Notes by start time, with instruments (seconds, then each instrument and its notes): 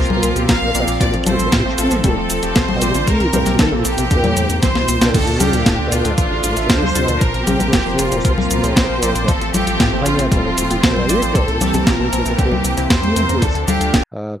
Already playing: analog polysynth F3 A#3 C4 A#4, string section F3 A#3 C4, violin section F4
0.10 analog synth bass C2, synth arpeggio sound A#2, high conga
0.23 analog synth bass C2, synth arpeggio sound A#2, closed hi-hat, cabasa
0.36 analog synth bass C2, synth arpeggio sound A#2, analog polysynth F3 A#3 C4 G4, closed hi-hat, cabasa
0.48 analog synth bass A#1, synth arpeggio sound F2, analog polysynth F3 A#3 C4 A#4, violin section F5, kick, snare, closed hi-hat, cabasa
0.62 analog synth bass A#1, synth arpeggio sound A#2
0.75 analog synth bass A#1, analog polysynth F3 A#3 C4 D5, synth arpeggio sound A#3, closed hi-hat, cabasa
0.88 analog synth bass A#1, synth arpeggio sound A#2, closed hi-hat, cabasa
1.00 analog synth bass A1, synth arpeggio sound F3, string section A3, violin section D5, kick, closed hi-hat, cabasa
1.14 analog synth bass A1, synth arpeggio sound F3, closed hi-hat
1.26 analog synth bass A1, analog polysynth F3 A3 C4 A4, synth arpeggio sound F3, violin section C5, closed hi-hat, high conga, cabasa
1.39 analog synth bass A1, synth arpeggio sound F3, closed hi-hat, cabasa
1.52 analog synth bass A2, synth arpeggio sound F4, kick, snare, closed hi-hat, cabasa
1.65 analog synth bass A1, analog polysynth F3 A3 C4 C5, synth arpeggio sound F3
1.78 analog synth bass A1, synth arpeggio sound F4, violin section A4, closed hi-hat, cabasa
1.91 analog synth bass A1, synth arpeggio sound F3, closed hi-hat, cabasa
2.04 analog synth bass E1, analog polysynth F3 A3 C4 A4, synth arpeggio sound G3, violin section A4, kick, closed hi-hat, cabasa
2.17 analog synth bass E1, synth arpeggio sound F3
2.30 analog synth bass E1, synth arpeggio sound F3, closed hi-hat, cabasa
2.43 analog synth bass E1, analog polysynth F3 A3 C4 G4, synth arpeggio sound F3, closed hi-hat, cabasa
2.55 analog synth bass A1, synth arpeggio sound C3, analog polysynth F3 A3 C4 A4, violin section C5, kick, snare, closed hi-hat, cabasa
2.69 analog synth bass A1, synth arpeggio sound F2, high conga
2.82 analog synth bass A1, analog polysynth F3 A3 C4 D5, synth arpeggio sound F4, closed hi-hat, cabasa
2.95 analog synth bass A1, synth arpeggio sound F3, closed hi-hat, cabasa
3.07 analog synth bass C2, synth arpeggio sound C3, string section E3 A#3, violin section A#4, kick, closed hi-hat, cabasa
3.20 analog synth bass C2, synth arpeggio sound C3, closed hi-hat
3.33 analog synth bass C2, synth arpeggio sound C3, analog polysynth E3 A#3 C4 G4, closed hi-hat, high conga, cabasa
3.46 analog synth bass C2, synth arpeggio sound C3, snare, closed hi-hat, high conga, cabasa
3.59 analog synth bass A#1, synth arpeggio sound C4, violin section A4, kick, snare, closed hi-hat, cabasa
3.72 analog synth bass A#1, synth arpeggio sound C3, analog polysynth E3 A#3 C4 A4
3.85 analog synth bass A#1, synth arpeggio sound C4, violin section G4, closed hi-hat, cabasa
3.98 analog synth bass A#1, synth arpeggio sound C3, closed hi-hat, cabasa
4.11 analog synth bass E2, synth arpeggio sound D3, analog polysynth E3 A#3 C4 G4, kick, closed hi-hat, cabasa
4.24 analog synth bass E2, synth arpeggio sound C3, closed hi-hat, high conga
4.37 analog synth bass E2, synth arpeggio sound C3, closed hi-hat, cabasa
4.50 analog synth bass E2, synth arpeggio sound C3, closed hi-hat, cabasa
4.62 analog synth bass C2, synth arpeggio sound G2, analog polysynth E3 A#3 C4 E4, violin section C5, kick, snare, closed hi-hat, cabasa
4.75 analog synth bass C2, synth arpeggio sound C2, snare
4.88 analog synth bass C2, synth arpeggio sound C4, closed hi-hat, cabasa
5.01 analog synth bass C2, synth arpeggio sound C3, analog polysynth D4 F4 A4 G5, snare, closed hi-hat, cabasa
5.14 analog synth bass D2, synth arpeggio sound D3, string section F3 A3 D4, violin section A4, kick, closed hi-hat, crash, cabasa
5.27 analog synth bass D2, synth arpeggio sound D3, closed hi-hat
5.40 analog synth bass D2, synth arpeggio sound D3, analog polysynth D4 F4 A4 F5, violin section G4, closed hi-hat, high conga, cabasa
5.53 analog synth bass D2, synth arpeggio sound D3, closed hi-hat, cabasa
5.66 analog synth bass D1, synth arpeggio sound D4, kick, snare, closed hi-hat, cabasa
5.79 analog synth bass D2, synth arpeggio sound D3, analog polysynth D4 F4 A4 G5
5.91 analog synth bass D2, synth arpeggio sound D4, violin section F4, closed hi-hat, cabasa
6.05 analog synth bass D2, synth arpeggio sound D3, closed hi-hat, cabasa
6.18 analog synth bass A1, synth arpeggio sound E3, analog polysynth D4 F4 A4 F5, violin section F4, kick, closed hi-hat, cabasa
6.31 analog synth bass A1, synth arpeggio sound D3
6.44 analog synth bass A1, synth arpeggio sound D3, closed hi-hat, cabasa
6.56 analog synth bass A1, synth arpeggio sound D3, analog polysynth D4 F4 A4 E5, closed hi-hat, cabasa
6.69 analog synth bass D2, synth arpeggio sound A2, analog polysynth D4 F4 A4 F5, violin section C5, kick, snare, closed hi-hat, cabasa
6.83 analog synth bass D2, synth arpeggio sound D2, high conga
6.95 analog synth bass D2, analog polysynth D4 F4 A4 A5, synth arpeggio sound D4, closed hi-hat, cabasa
7.08 analog synth bass D2, synth arpeggio sound D3, closed hi-hat, cabasa
7.21 analog synth bass A#1, synth arpeggio sound A#2, string section A#3 C4, violin section A#4, kick, closed hi-hat, cabasa
7.34 analog synth bass A#1, synth arpeggio sound A#2, closed hi-hat
7.47 analog synth bass A#1, synth arpeggio sound A#2, analog polysynth F3 A#3 C4 A#4, violin section G4, closed hi-hat, high conga, cabasa
7.60 analog synth bass A#1, synth arpeggio sound A#2, closed hi-hat, high conga, cabasa
7.73 analog synth bass F1, synth arpeggio sound A#3, kick, snare, closed hi-hat, cabasa
7.86 analog synth bass F1, synth arpeggio sound A#2, analog polysynth F3 A#3 C4 C5
7.99 analog synth bass F1, synth arpeggio sound A#3, violin section F4, closed hi-hat, cabasa
8.12 analog synth bass F1, synth arpeggio sound A#2, closed hi-hat, cabasa
8.24 analog synth bass C2, synth arpeggio sound C3, analog polysynth F3 A#3 C4 A#4, violin section F4, kick, closed hi-hat, cabasa
8.38 analog synth bass C2, synth arpeggio sound A#2, high conga
8.51 analog synth bass C2, synth arpeggio sound A#2, closed hi-hat, cabasa
8.63 analog synth bass C2, synth arpeggio sound A#2, analog polysynth F3 A#3 C4 G4, closed hi-hat, cabasa
8.76 analog synth bass A#1, synth arpeggio sound F2, analog polysynth F3 A#3 C4 A#4, violin section C5, kick, snare, closed hi-hat, cabasa
8.90 analog synth bass A#1, synth arpeggio sound A#2
9.02 analog synth bass A#1, analog polysynth F3 A#3 C4 D5, synth arpeggio sound A#3, closed hi-hat, cabasa
9.15 analog synth bass A#1, synth arpeggio sound A#2, closed hi-hat, cabasa
9.28 analog synth bass A1, synth arpeggio sound F3, string section A3, violin section A4, kick, closed hi-hat, cabasa
9.41 analog synth bass A1, synth arpeggio sound F3, closed hi-hat
9.54 analog synth bass A1, analog polysynth F3 A3 C4 A4, synth arpeggio sound F3, violin section G4, closed hi-hat, high conga, cabasa
9.67 analog synth bass A1, synth arpeggio sound F3, closed hi-hat, cabasa
9.80 analog synth bass A2, synth arpeggio sound F4, kick, snare, closed hi-hat, cabasa
9.93 analog synth bass A1, analog polysynth F3 A3 C4 C5, synth arpeggio sound F3
10.06 analog synth bass A1, violin section F4, synth arpeggio sound F4, closed hi-hat, cabasa
10.19 analog synth bass A1, synth arpeggio sound F3, closed hi-hat, cabasa
10.31 analog synth bass E1, analog polysynth F3 A3 C4 A4, synth arpeggio sound G3, violin section F4, kick, closed hi-hat, cabasa
10.45 analog synth bass E1, synth arpeggio sound F3
10.57 analog synth bass E1, synth arpeggio sound F3, closed hi-hat, cabasa
10.70 analog synth bass E1, analog polysynth F3 A3 C4 G4, synth arpeggio sound F3, closed hi-hat, cabasa
10.83 analog synth bass A1, synth arpeggio sound C3, analog polysynth F3 A3 C4 A4, violin section C5, kick, snare, closed hi-hat, cabasa
10.96 analog synth bass A1, synth arpeggio sound F2, high conga
11.09 analog synth bass A1, analog polysynth F3 A3 C4 D5, synth arpeggio sound F4, closed hi-hat, cabasa
11.22 analog synth bass A1, synth arpeggio sound F3, closed hi-hat, cabasa
11.35 analog synth bass C2, synth arpeggio sound C3, string section E3 A#3, violin section A4, kick, closed hi-hat, cabasa
11.48 analog synth bass C2, synth arpeggio sound C3, closed hi-hat
11.61 analog synth bass C2, synth arpeggio sound C3, analog polysynth E3 A#3 C4 G4, closed hi-hat, high conga, cabasa
11.74 analog synth bass C2, synth arpeggio sound C3, closed hi-hat, high conga, cabasa
11.87 analog synth bass A#1, synth arpeggio sound C4, violin section A#4, kick, snare, closed hi-hat, cabasa
12.00 analog synth bass A#1, synth arpeggio sound C3, analog polysynth E3 A#3 C4 A5
12.13 analog synth bass A#1, synth arpeggio sound C4, closed hi-hat, cabasa
12.26 analog synth bass A#1, synth arpeggio sound C3, closed hi-hat, cabasa
12.38 analog synth bass C2, synth arpeggio sound D3, analog polysynth E3 A#3 C4 G4, violin section G4, kick, closed hi-hat, cabasa
12.51 analog synth bass C2, synth arpeggio sound C3, high conga
12.64 analog synth bass C2, synth arpeggio sound C3, closed hi-hat, cabasa
12.77 analog synth bass C2, synth arpeggio sound C3, analog polysynth E3 A#3 C4 E4, closed hi-hat, cabasa
12.90 analog synth bass E2, analog polysynth E3 A#3 C4 G4, synth arpeggio sound C4, violin section C5, kick, snare, closed hi-hat, cabasa
13.03 synth arpeggio sound C2, analog synth bass E2, closed hi-hat
13.16 analog synth bass E2, synth arpeggio sound C3, analog polysynth E3 A#3 C4 A#4, closed hi-hat, cabasa
13.29 analog synth bass E2, synth arpeggio sound G2, closed hi-hat, cabasa
13.42 analog synth bass D2, synth arpeggio sound D3, string section F3 A3 D4, violin section A4, kick, closed hi-hat, cabasa
13.55 analog synth bass D2, synth arpeggio sound D3, closed hi-hat
13.67 analog synth bass D2, synth arpeggio sound D3, analog polysynth D4 F4 A4 F5, violin section G4, closed hi-hat, high conga, cabasa
13.81 analog synth bass D2, synth arpeggio sound D3, closed hi-hat, cabasa
13.94 analog synth bass D1, synth arpeggio sound D4, kick, snare, closed hi-hat, cabasa